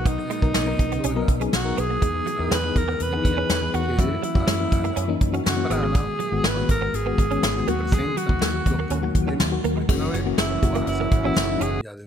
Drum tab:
CC |----------------|----------------|----------------|----------------|
HH |x-x-x-xxx-xxx-x-|x-x-x-x-x-x-x-x-|x-x-x-xxx-xxx-x-|x-x-x-x-x-xxx-x-|
SD |----o-------o---|----o-------o---|----o-------o---|----o-------o---|
BD |o--o--o---o-----|o-----o---o-----|o--o--o---o-----|o-----o---o-----|

CC |----------------|x---------------|
HH |x-x-x-x-x-x-x-x-|--x-x-xxx-x-x-x-|
SD |----o-------o---|----o-------o---|
BD |o--o--o---o-----|o-----o---o-----|